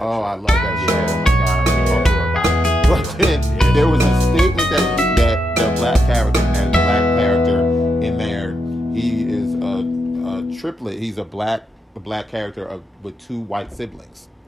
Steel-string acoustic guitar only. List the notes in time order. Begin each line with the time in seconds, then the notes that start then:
0.49 E2
0.88 E3 G#3 B3 E4
1.27 B2
1.66 E3 G#3 B3 E4
2.06 E2
2.44 E3 G#3 B3 E4
2.64 B3 E4
2.84 G#2
3.22 A2
3.61 B2
4.00 F#3 B3 D#4 F#4
4.40 F#2
4.78 F#3 B3 D#4 F#4
4.98 D#4 F#4
5.17 E2
5.56 E3 G#3 B3 E4
5.96 B2
6.35 E3 G#3 B3 E4
6.73 E2 B2 E3 G#3 B3 E4